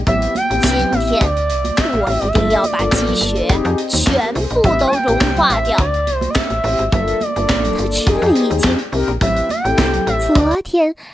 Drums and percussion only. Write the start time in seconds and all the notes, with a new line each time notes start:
0.07 kick, closed hi-hat, low conga
0.22 closed hi-hat
0.35 closed hi-hat, muted conga, high conga
0.51 closed hi-hat
0.64 kick, snare, clap, high conga
0.79 closed hi-hat, low conga
0.92 closed hi-hat, muted conga
1.07 closed hi-hat
1.21 kick, closed hi-hat
1.37 closed hi-hat
1.50 closed hi-hat
1.64 closed hi-hat, high conga
1.78 kick, snare, clap, muted conga
1.93 closed hi-hat
2.07 open hi-hat
2.22 closed hi-hat
2.35 kick, closed hi-hat, low conga
2.50 closed hi-hat
2.63 closed hi-hat, high conga
2.79 closed hi-hat
2.92 kick, snare, clap, high conga
3.07 closed hi-hat, low conga
3.21 closed hi-hat
3.36 closed hi-hat
3.49 kick, closed hi-hat
3.65 closed hi-hat
3.78 closed hi-hat
3.93 closed hi-hat, high conga
4.07 kick, snare, clap
4.21 closed hi-hat, high conga
4.35 open hi-hat, muted conga
4.50 closed hi-hat
4.64 kick, closed hi-hat, muted conga, low conga
4.79 closed hi-hat
4.92 closed hi-hat, high conga
5.08 closed hi-hat
5.21 kick, snare, clap, high conga
5.36 closed hi-hat, low conga
5.50 closed hi-hat
5.65 closed hi-hat
5.78 kick, closed hi-hat, muted conga
5.94 closed hi-hat
6.07 closed hi-hat, muted conga
6.21 closed hi-hat, high conga
6.35 kick, snare, clap
6.50 closed hi-hat
6.64 open hi-hat, muted conga
6.79 closed hi-hat
6.92 kick, closed hi-hat, low conga
7.08 closed hi-hat
7.21 closed hi-hat, high conga
7.36 closed hi-hat
7.49 kick, snare, clap, high conga
7.65 closed hi-hat, low conga
7.78 closed hi-hat
7.93 closed hi-hat
8.06 kick, closed hi-hat, muted conga
8.22 closed hi-hat
8.35 closed hi-hat, muted conga
8.50 closed hi-hat, high conga
8.64 kick, snare, clap
8.79 closed hi-hat
8.93 open hi-hat, muted conga
9.08 closed hi-hat
9.21 kick, closed hi-hat, low conga
9.37 closed hi-hat
9.49 closed hi-hat, muted conga, high conga
9.65 closed hi-hat
9.78 kick, snare, clap, muted conga, high conga
9.93 closed hi-hat, low conga
10.07 closed hi-hat
10.22 closed hi-hat
10.35 kick, closed hi-hat, muted conga
10.51 closed hi-hat